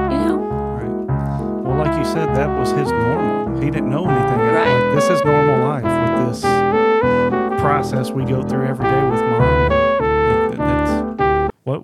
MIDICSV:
0, 0, Header, 1, 3, 480
1, 0, Start_track
1, 0, Tempo, 296883
1, 781, Time_signature, 4, 2, 24, 8
1, 18595, End_track
2, 0, Start_track
2, 0, Title_t, "Trumpet"
2, 0, Program_c, 0, 56
2, 135, Note_on_c, 0, 64, 80
2, 481, Note_on_c, 0, 66, 53
2, 505, Note_off_c, 0, 64, 0
2, 615, Note_on_c, 0, 68, 69
2, 639, Note_off_c, 0, 66, 0
2, 1273, Note_off_c, 0, 68, 0
2, 2654, Note_on_c, 0, 65, 57
2, 2730, Note_on_c, 0, 66, 81
2, 2754, Note_off_c, 0, 65, 0
2, 2982, Note_off_c, 0, 66, 0
2, 2991, Note_on_c, 0, 64, 74
2, 3482, Note_on_c, 0, 68, 79
2, 3507, Note_off_c, 0, 64, 0
2, 3957, Note_off_c, 0, 68, 0
2, 3970, Note_on_c, 0, 66, 80
2, 4621, Note_on_c, 0, 70, 96
2, 4646, Note_off_c, 0, 66, 0
2, 5106, Note_on_c, 0, 68, 81
2, 5130, Note_off_c, 0, 70, 0
2, 5584, Note_off_c, 0, 68, 0
2, 6591, Note_on_c, 0, 67, 86
2, 7060, Note_on_c, 0, 69, 88
2, 7084, Note_off_c, 0, 67, 0
2, 7514, Note_off_c, 0, 69, 0
2, 7523, Note_on_c, 0, 71, 97
2, 7959, Note_off_c, 0, 71, 0
2, 8020, Note_on_c, 0, 73, 94
2, 8448, Note_off_c, 0, 73, 0
2, 8487, Note_on_c, 0, 69, 97
2, 9190, Note_off_c, 0, 69, 0
2, 9446, Note_on_c, 0, 64, 91
2, 10149, Note_off_c, 0, 64, 0
2, 10401, Note_on_c, 0, 67, 91
2, 10868, Note_on_c, 0, 69, 98
2, 10892, Note_off_c, 0, 67, 0
2, 11340, Note_on_c, 0, 71, 97
2, 11364, Note_off_c, 0, 69, 0
2, 11816, Note_off_c, 0, 71, 0
2, 11825, Note_on_c, 0, 66, 82
2, 12092, Note_off_c, 0, 66, 0
2, 12132, Note_on_c, 0, 67, 78
2, 12744, Note_off_c, 0, 67, 0
2, 14274, Note_on_c, 0, 67, 92
2, 14716, Note_on_c, 0, 69, 94
2, 14741, Note_off_c, 0, 67, 0
2, 15187, Note_on_c, 0, 71, 100
2, 15211, Note_off_c, 0, 69, 0
2, 15663, Note_off_c, 0, 71, 0
2, 15683, Note_on_c, 0, 73, 102
2, 16167, Note_on_c, 0, 69, 101
2, 16192, Note_off_c, 0, 73, 0
2, 16924, Note_off_c, 0, 69, 0
2, 17113, Note_on_c, 0, 62, 93
2, 17824, Note_off_c, 0, 62, 0
2, 18092, Note_on_c, 0, 67, 98
2, 18525, Note_off_c, 0, 67, 0
2, 18595, End_track
3, 0, Start_track
3, 0, Title_t, "Grand piano"
3, 0, Program_c, 1, 0
3, 0, Note_on_c, 1, 37, 61
3, 251, Note_off_c, 1, 37, 0
3, 313, Note_on_c, 1, 56, 48
3, 314, Note_on_c, 1, 58, 46
3, 320, Note_on_c, 1, 64, 42
3, 330, Note_on_c, 1, 66, 55
3, 616, Note_off_c, 1, 56, 0
3, 616, Note_off_c, 1, 58, 0
3, 619, Note_off_c, 1, 64, 0
3, 624, Note_off_c, 1, 66, 0
3, 815, Note_on_c, 1, 37, 58
3, 1210, Note_off_c, 1, 37, 0
3, 1290, Note_on_c, 1, 56, 46
3, 1297, Note_on_c, 1, 58, 41
3, 1303, Note_on_c, 1, 64, 43
3, 1307, Note_on_c, 1, 66, 53
3, 1585, Note_off_c, 1, 56, 0
3, 1588, Note_off_c, 1, 58, 0
3, 1591, Note_off_c, 1, 64, 0
3, 1593, Note_off_c, 1, 66, 0
3, 1752, Note_on_c, 1, 49, 62
3, 1758, Note_on_c, 1, 37, 64
3, 2158, Note_off_c, 1, 49, 0
3, 2161, Note_off_c, 1, 37, 0
3, 2247, Note_on_c, 1, 56, 50
3, 2253, Note_on_c, 1, 64, 46
3, 2256, Note_on_c, 1, 58, 45
3, 2260, Note_on_c, 1, 66, 55
3, 2543, Note_off_c, 1, 56, 0
3, 2546, Note_off_c, 1, 64, 0
3, 2548, Note_off_c, 1, 58, 0
3, 2550, Note_off_c, 1, 66, 0
3, 2729, Note_on_c, 1, 37, 61
3, 3127, Note_off_c, 1, 37, 0
3, 3201, Note_on_c, 1, 58, 40
3, 3204, Note_on_c, 1, 56, 45
3, 3213, Note_on_c, 1, 66, 51
3, 3215, Note_on_c, 1, 64, 43
3, 3501, Note_off_c, 1, 58, 0
3, 3502, Note_off_c, 1, 56, 0
3, 3506, Note_off_c, 1, 66, 0
3, 3507, Note_off_c, 1, 64, 0
3, 3684, Note_on_c, 1, 37, 64
3, 4085, Note_off_c, 1, 37, 0
3, 4152, Note_on_c, 1, 56, 51
3, 4156, Note_on_c, 1, 58, 46
3, 4166, Note_on_c, 1, 64, 44
3, 4166, Note_on_c, 1, 66, 56
3, 4456, Note_off_c, 1, 56, 0
3, 4458, Note_off_c, 1, 58, 0
3, 4463, Note_off_c, 1, 64, 0
3, 4463, Note_off_c, 1, 66, 0
3, 4626, Note_on_c, 1, 40, 60
3, 5036, Note_off_c, 1, 40, 0
3, 5107, Note_on_c, 1, 56, 45
3, 5116, Note_on_c, 1, 60, 41
3, 5119, Note_on_c, 1, 62, 41
3, 5129, Note_on_c, 1, 64, 52
3, 5414, Note_off_c, 1, 56, 0
3, 5418, Note_off_c, 1, 60, 0
3, 5419, Note_off_c, 1, 62, 0
3, 5425, Note_off_c, 1, 64, 0
3, 5598, Note_on_c, 1, 36, 63
3, 5605, Note_on_c, 1, 52, 68
3, 6002, Note_off_c, 1, 36, 0
3, 6006, Note_off_c, 1, 52, 0
3, 6070, Note_on_c, 1, 56, 51
3, 6072, Note_on_c, 1, 60, 45
3, 6078, Note_on_c, 1, 64, 58
3, 6079, Note_on_c, 1, 62, 45
3, 6375, Note_off_c, 1, 56, 0
3, 6376, Note_off_c, 1, 60, 0
3, 6379, Note_off_c, 1, 62, 0
3, 6379, Note_off_c, 1, 64, 0
3, 6536, Note_on_c, 1, 49, 66
3, 6538, Note_on_c, 1, 33, 66
3, 6950, Note_off_c, 1, 49, 0
3, 6951, Note_off_c, 1, 33, 0
3, 7026, Note_on_c, 1, 57, 51
3, 7027, Note_on_c, 1, 61, 43
3, 7029, Note_on_c, 1, 59, 47
3, 7033, Note_on_c, 1, 67, 51
3, 7332, Note_off_c, 1, 57, 0
3, 7333, Note_off_c, 1, 61, 0
3, 7334, Note_off_c, 1, 59, 0
3, 7336, Note_off_c, 1, 67, 0
3, 7501, Note_on_c, 1, 28, 68
3, 7912, Note_off_c, 1, 28, 0
3, 7985, Note_on_c, 1, 59, 48
3, 7988, Note_on_c, 1, 57, 53
3, 7988, Note_on_c, 1, 61, 48
3, 7993, Note_on_c, 1, 67, 56
3, 8292, Note_off_c, 1, 59, 0
3, 8293, Note_off_c, 1, 57, 0
3, 8293, Note_off_c, 1, 61, 0
3, 8296, Note_off_c, 1, 67, 0
3, 8468, Note_on_c, 1, 28, 62
3, 8875, Note_off_c, 1, 28, 0
3, 8931, Note_on_c, 1, 57, 51
3, 8936, Note_on_c, 1, 59, 47
3, 8938, Note_on_c, 1, 61, 48
3, 8943, Note_on_c, 1, 67, 53
3, 9244, Note_off_c, 1, 57, 0
3, 9247, Note_off_c, 1, 59, 0
3, 9248, Note_off_c, 1, 61, 0
3, 9251, Note_off_c, 1, 67, 0
3, 9419, Note_on_c, 1, 28, 72
3, 9830, Note_off_c, 1, 28, 0
3, 9893, Note_on_c, 1, 57, 52
3, 9900, Note_on_c, 1, 59, 51
3, 9900, Note_on_c, 1, 61, 49
3, 9907, Note_on_c, 1, 67, 58
3, 10205, Note_off_c, 1, 57, 0
3, 10208, Note_off_c, 1, 59, 0
3, 10208, Note_off_c, 1, 61, 0
3, 10212, Note_off_c, 1, 67, 0
3, 10399, Note_on_c, 1, 28, 69
3, 10801, Note_off_c, 1, 28, 0
3, 10860, Note_on_c, 1, 57, 50
3, 10874, Note_on_c, 1, 59, 48
3, 10877, Note_on_c, 1, 61, 49
3, 10881, Note_on_c, 1, 67, 57
3, 11168, Note_off_c, 1, 57, 0
3, 11175, Note_off_c, 1, 59, 0
3, 11176, Note_off_c, 1, 61, 0
3, 11179, Note_off_c, 1, 67, 0
3, 11360, Note_on_c, 1, 40, 75
3, 11364, Note_on_c, 1, 28, 73
3, 11761, Note_off_c, 1, 40, 0
3, 11763, Note_off_c, 1, 28, 0
3, 11824, Note_on_c, 1, 57, 58
3, 11826, Note_on_c, 1, 59, 52
3, 11830, Note_on_c, 1, 61, 51
3, 11838, Note_on_c, 1, 67, 62
3, 12130, Note_off_c, 1, 57, 0
3, 12131, Note_off_c, 1, 59, 0
3, 12133, Note_off_c, 1, 61, 0
3, 12137, Note_off_c, 1, 67, 0
3, 12314, Note_on_c, 1, 28, 69
3, 12718, Note_off_c, 1, 28, 0
3, 12784, Note_on_c, 1, 57, 51
3, 12792, Note_on_c, 1, 59, 51
3, 12793, Note_on_c, 1, 61, 48
3, 12799, Note_on_c, 1, 67, 59
3, 13090, Note_off_c, 1, 57, 0
3, 13094, Note_off_c, 1, 59, 0
3, 13094, Note_off_c, 1, 61, 0
3, 13098, Note_off_c, 1, 67, 0
3, 13258, Note_on_c, 1, 28, 71
3, 13669, Note_off_c, 1, 28, 0
3, 13733, Note_on_c, 1, 57, 57
3, 13741, Note_on_c, 1, 59, 51
3, 13751, Note_on_c, 1, 67, 62
3, 13752, Note_on_c, 1, 61, 48
3, 14045, Note_off_c, 1, 57, 0
3, 14049, Note_off_c, 1, 59, 0
3, 14054, Note_off_c, 1, 61, 0
3, 14054, Note_off_c, 1, 67, 0
3, 14226, Note_on_c, 1, 33, 69
3, 14229, Note_on_c, 1, 45, 67
3, 14634, Note_off_c, 1, 33, 0
3, 14635, Note_off_c, 1, 45, 0
3, 14704, Note_on_c, 1, 57, 52
3, 14711, Note_on_c, 1, 59, 50
3, 14714, Note_on_c, 1, 67, 54
3, 15010, Note_off_c, 1, 57, 0
3, 15014, Note_off_c, 1, 59, 0
3, 15016, Note_off_c, 1, 67, 0
3, 15188, Note_on_c, 1, 38, 72
3, 15191, Note_on_c, 1, 26, 73
3, 15595, Note_off_c, 1, 38, 0
3, 15597, Note_off_c, 1, 26, 0
3, 15657, Note_on_c, 1, 57, 57
3, 15662, Note_on_c, 1, 59, 50
3, 15676, Note_on_c, 1, 67, 62
3, 15967, Note_off_c, 1, 57, 0
3, 15970, Note_off_c, 1, 59, 0
3, 15977, Note_off_c, 1, 67, 0
3, 16162, Note_on_c, 1, 26, 69
3, 16563, Note_off_c, 1, 26, 0
3, 16635, Note_on_c, 1, 57, 54
3, 16645, Note_on_c, 1, 59, 51
3, 16656, Note_on_c, 1, 67, 57
3, 16937, Note_off_c, 1, 57, 0
3, 16942, Note_off_c, 1, 59, 0
3, 16947, Note_off_c, 1, 67, 0
3, 17123, Note_on_c, 1, 26, 75
3, 17524, Note_off_c, 1, 26, 0
3, 17599, Note_on_c, 1, 57, 60
3, 17600, Note_on_c, 1, 59, 53
3, 17608, Note_on_c, 1, 67, 60
3, 17899, Note_off_c, 1, 57, 0
3, 17900, Note_off_c, 1, 59, 0
3, 17904, Note_off_c, 1, 67, 0
3, 18097, Note_on_c, 1, 26, 67
3, 18492, Note_off_c, 1, 26, 0
3, 18595, End_track
0, 0, End_of_file